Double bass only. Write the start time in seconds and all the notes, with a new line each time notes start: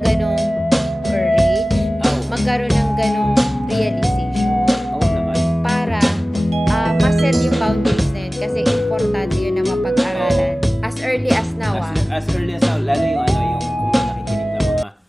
0.06 E2
0.57 E2
0.72 C#2
1.05 D#2
1.71 D#2
2.05 C#2
2.38 C#2
2.70 C#2
3.23 C#2
3.38 B1
3.71 A1
4.03 B1
4.37 B1
5.02 E2
5.36 E2
5.88 E2
6.02 F#2
6.35 E2
6.86 E3
7.00 E2
7.19 E2
7.34 D#2
7.67 C2
7.99 C#2
8.51 E2
8.66 G#1
8.99 B1
9.31 G#1
9.65 B1
10.30 C#2
10.63 A1
11.16 G#1
11.30 E2
11.64 G#1
11.96 G#1
12.29 A1
12.62 A1
12.95 D#2
13.28 E1
13.79 G#1
13.95 B1
14.28 G#1
14.60 E1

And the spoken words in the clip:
ganong courage, Ah, oo. magkaroon ng ganong realization Oo naman. para ah, maset yung boundaries na yun kasi importante yun na mapag-aralan. As early as now, As, ah. as early as now, lalo yung ano, yung kung may nakikinig na mga